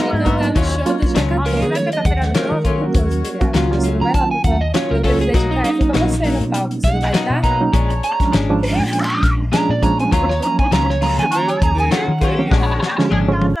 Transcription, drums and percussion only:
0.26 kick, closed hi-hat
0.43 closed hi-hat
0.56 kick, closed hi-hat
0.86 closed hi-hat
1.02 kick, closed hi-hat
1.16 snare, closed hi-hat
1.46 open hi-hat
1.62 closed hi-hat
1.75 closed hi-hat
1.92 closed hi-hat
2.05 kick, closed hi-hat
2.22 snare, closed hi-hat
2.35 snare, closed hi-hat
2.65 kick, closed hi-hat
2.95 kick, closed hi-hat
3.11 closed hi-hat
3.25 closed hi-hat
3.41 kick, closed hi-hat
3.54 snare, closed hi-hat
3.72 snare
3.84 closed hi-hat
4.14 kick, closed hi-hat
4.44 kick, closed hi-hat
4.74 snare, closed hi-hat
5.04 kick, open hi-hat
5.21 closed hi-hat
5.34 kick, closed hi-hat
5.64 closed hi-hat
5.81 kick, closed hi-hat
5.94 snare, closed hi-hat
6.12 snare
6.24 open hi-hat
6.41 closed hi-hat
6.54 closed hi-hat
6.71 closed hi-hat
6.84 kick, snare, closed hi-hat
7.01 snare, closed hi-hat
7.14 snare, closed hi-hat
7.44 kick, closed hi-hat
7.73 kick, closed hi-hat
7.90 closed hi-hat
8.03 closed hi-hat
8.20 kick, snare, closed hi-hat
8.33 snare, closed hi-hat
8.63 open hi-hat
8.93 closed hi-hat
9.23 kick, snare, closed hi-hat
9.53 snare, closed hi-hat
9.83 kick, closed hi-hat
9.99 closed hi-hat
10.12 kick, closed hi-hat
10.30 snare
10.42 closed hi-hat
10.59 kick, closed hi-hat
10.72 snare, closed hi-hat
10.90 snare
11.02 open hi-hat
11.19 closed hi-hat
11.32 closed hi-hat
11.48 closed hi-hat
11.62 kick, closed hi-hat
11.78 closed hi-hat
11.91 snare, closed hi-hat
12.21 kick, closed hi-hat
12.51 kick, snare
12.83 snare
12.99 snare
13.12 high tom
13.42 high tom

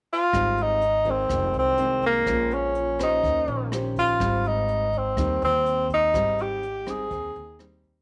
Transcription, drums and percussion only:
0.33 kick, cross-stick, closed hi-hat
0.57 closed hi-hat
0.81 closed hi-hat
1.05 kick, closed hi-hat
1.29 kick, cross-stick, closed hi-hat
1.54 closed hi-hat
1.78 closed hi-hat
2.02 kick, closed hi-hat
2.26 kick, cross-stick, closed hi-hat
2.51 closed hi-hat
2.75 closed hi-hat
2.99 kick, cross-stick, closed hi-hat
3.24 kick, closed hi-hat
3.48 closed hi-hat
3.72 cross-stick, closed hi-hat
3.96 kick, closed hi-hat
4.20 kick, cross-stick, closed hi-hat
4.44 closed hi-hat
4.68 closed hi-hat
4.93 kick, closed hi-hat
5.17 kick, cross-stick, closed hi-hat
5.42 closed hi-hat
5.66 closed hi-hat
5.90 kick, closed hi-hat
6.14 kick, cross-stick, closed hi-hat
6.38 closed hi-hat
6.63 closed hi-hat
6.87 kick, cross-stick, closed hi-hat
7.11 kick, closed hi-hat
7.35 closed hi-hat
7.59 cross-stick, closed hi-hat
7.84 kick, closed hi-hat

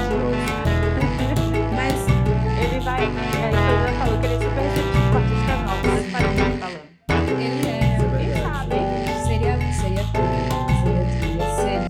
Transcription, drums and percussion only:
0.11 cowbell, high conga, low agogo, long guiro
0.30 high conga
0.46 cowbell, high conga, low agogo, short guiro, claves
0.65 high conga, short guiro
0.83 cowbell, low agogo, long guiro
1.00 low conga, low agogo, claves
1.18 cowbell, low agogo, short guiro
1.36 cowbell, low conga, short guiro
1.54 cowbell, high conga, low agogo, long guiro, claves
1.72 high conga, low agogo
1.90 cowbell, high conga, short guiro
2.07 cowbell, high conga, low conga, low agogo, short guiro, claves
2.25 cowbell, high conga, low conga, low agogo, long guiro
2.44 high conga
2.61 cowbell, high conga, low timbale, low agogo, short guiro, claves
2.80 high conga, short guiro
2.97 cowbell, high conga, low agogo, long guiro
3.15 high conga
3.33 cowbell, high conga, low agogo, short guiro, claves
3.51 high conga, short guiro
3.69 cowbell, high conga, low agogo, long guiro
3.87 high conga, low agogo, claves
4.05 cowbell, high conga, low agogo, short guiro
4.23 cowbell, short guiro
4.40 cowbell, high conga, low agogo, long guiro, claves
4.58 high conga, low agogo
4.76 cowbell, high conga, short guiro
4.94 cowbell, high conga, low conga, low agogo, short guiro, claves
5.12 cowbell, high conga, low conga, low agogo, long guiro
5.30 high conga
5.48 cowbell, high conga, low agogo, short guiro, claves
5.65 high conga, short guiro
5.83 cowbell, high conga, high timbale, long guiro, claves
6.19 cowbell, high conga, high timbale, claves
6.36 cowbell, high conga, high timbale, long guiro, claves
7.09 cowbell, high conga, high timbale, long guiro, claves
7.27 cowbell, high conga, low agogo, long guiro, claves
7.45 high conga, low agogo
7.63 cowbell, high conga, short guiro
7.81 cowbell, high conga, low conga, low agogo, short guiro, claves
7.99 cowbell, high conga, low conga, low agogo, long guiro
8.17 high conga
8.35 cowbell, high conga, low timbale, low agogo, short guiro, claves
8.53 high conga, short guiro
8.70 cowbell, high conga, low agogo, long guiro
8.90 high conga
9.07 cowbell, high conga, low agogo, short guiro, claves
9.25 high conga, short guiro
9.43 cowbell, high conga, low agogo, long guiro
9.60 high conga, low agogo, claves
9.78 cowbell, high conga, low agogo, short guiro
9.96 cowbell, high conga, short guiro
10.15 cowbell, high conga, low agogo, long guiro, claves
10.33 high conga, low agogo
10.50 cowbell, high conga, short guiro
10.68 cowbell, high conga, low conga, low agogo, short guiro, claves
10.86 cowbell, high conga, low agogo, long guiro
11.04 high conga
11.22 cowbell, high conga, low timbale, low agogo, short guiro, claves
11.40 high conga, short guiro
11.58 cowbell, high conga, low agogo, long guiro
11.75 high conga

